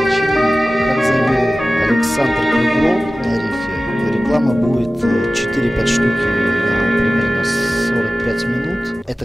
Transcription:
X:1
M:5/8
L:1/16
Q:1/4=82
K:Bbdor
V:1 name="Oboe"
g2 e2 e2 d2 e2 | d2 B4 e2 z2 | B8 z2 | F8- F2- |
F8- F2 |]
V:2 name="Grand piano"
G2 E2 G2 E2 G2 | z2 B,2 G2 B,2 G2- | G2 D2 F2 D2 F2 | [B,DFB]8- [B,DFB]2- |
[B,DFB]8- [B,DFB]2 |]
V:3 name="Cello"
G8- G2 | E8- E2 | D8 z2 | D8- D2- |
D8- D2 |]
V:4 name="Ambient pad"
[E,B,G]8- [E,B,G]2- | [E,B,G]8- [E,B,G]2 | [D,A,B,]8- [D,A,B,]2 | [D,B,A]8- [D,B,A]2- |
[D,B,A]8- [D,B,A]2 |]
V:5 name="Tuba" clef=bass
B,,,2 z2 B,,,2 z B,,,3 | B,,,2 z2 B,,,2 z B,,,3 | B,,,2 z2 B,,,2 z F,,3 | B,,,8- B,,,2- |
B,,,8- B,,,2 |]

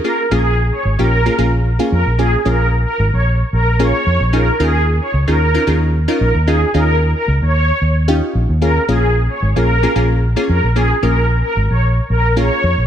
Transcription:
X:1
M:4/4
L:1/16
Q:1/4=112
K:Bbm
V:1 name="Supersaw synth"
B2 A2 z d z B3 z4 B z | A2 B2 z B z d z2 B2 d3 z | B2 A2 z d z B3 z4 B z | A2 B2 z B z d3 z6 |
B2 A2 z d z B3 z4 B z | A2 B2 z B z d z2 B2 d3 z |]
V:2 name="Synth stab"
[B,DFA]2 [B,DFA]4 z [B,DF=G]2 [B,DFA] [B,DFA]2 z [B,DFA]2 z | [B,DFA]2 [B,DFA]6 z4 [B,DFA]3 z | [DEFA]2 [DEFB]4 z [DEFA]2 [DEFB] [DEFA]2 z [DEFB]2 z | [DEFA]2 [DEFA]6 z4 [DEF=G]3 z |
[B,DFA]2 [B,DFA]4 z [B,DFA]2 [B,DFA] [B,DFA]2 z [B,DFA]2 z | [B,DFA]2 [B,DFB]6 z4 [B,DFA]3 z |]
V:3 name="Fingered electric bass" clef=bass
z2 B,,,4 A,,, B,,,3 B,,,4 F,, B,,,- | B,,,2 B,,,4 A,,, B,,,3 B,,,4 F,, B,,,- | B,,,2 E,,4 D,, E,,3 E,,4 B,,, E,,- | E,,2 E,,4 D,, E,,3 E,,4 B,,, E,,- |
E,,2 B,,,4 A,,, B,,,3 B,,,4 F,, B,,,- | B,,,2 B,,,4 A,,, B,,,3 B,,,4 F,, B,,, |]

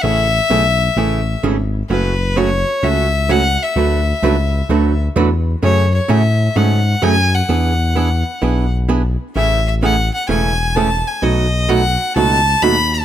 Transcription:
X:1
M:4/4
L:1/8
Q:"Swing" 1/4=129
K:A
V:1 name="Fiddle"
e6 z2 | B2 c2 e2 f e- | e4- e z3 | c c e2 f2 g f- |
f4- f z3 | e e f f g2 a g | ^d2 f2 a2 b a |]
V:2 name="Hollow-body jazz guitar"
[C,E,A,CG] z [C,E,A,CG] z [C,E,A,CG] z [C,E,A,CG] z | [C,F,A,CF] z [C,F,A,CF] z [C,F,A,CF] z [C,F,A,CF] z | [D,F,A,DFB] z [D,F,A,DFB] z [D,F,A,DFB] z [D,F,A,DFB] z | [C,F,A,CG] z [C,F,A,CG] z [C,F,A,CG] z [C,F,A,CG] z |
[E,B,DG] z [E,B,DG] z [E,B,DG] z [E,B,DG] z | [C,E,A,CG] z [C,E,A,CG] z [C,E,A,CG] z [C,E,A,CG] z | [B,,F,A,^DF] z [B,,F,A,DF] z [B,,F,A,DF] z [B,,F,A,DF] z |]
V:3 name="Analog synth bass" clef=bass
A,,,2 B,,,2 A,,,2 G,,,2 | F,,,4 C,,4 | D,,2 C,,2 D,,2 E,,2 | F,,2 A,,2 G,,2 F,,2 |
E,,4 B,,,4 | A,,,4 E,,,4 | B,,,4 C,,2 ^D,,2 |]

